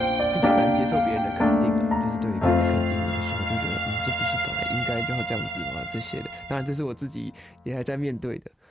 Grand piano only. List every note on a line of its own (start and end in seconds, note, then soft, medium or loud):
0.00 2.39 A#1 soft
0.00 2.38 A#2 soft
0.00 0.43 A#3 soft
0.00 0.44 D4 soft
0.00 0.39 F4 medium
0.00 0.44 G4 medium
0.00 0.18 C5 soft
0.19 0.42 D5 soft
0.43 1.35 A#3 medium
0.43 1.36 D4 medium
0.43 1.36 G4 medium
0.43 0.88 F5 soft
0.92 1.14 F5 soft
1.16 1.39 G5 soft
1.40 2.37 A3 medium
1.40 2.37 A#3 soft
1.40 2.37 D4 soft
1.40 1.87 A5 soft
1.91 2.39 A#5 soft
2.41 6.54 F2 soft
2.41 6.53 A3 soft
2.41 6.55 C4 soft
2.41 6.57 F4 soft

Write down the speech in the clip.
比较难接受别人的肯定了。就是对于别人的肯定来说，我就觉得，嗯，这不是本来应该就要这样子吗？这些的，当然这是我自己也还在面对的。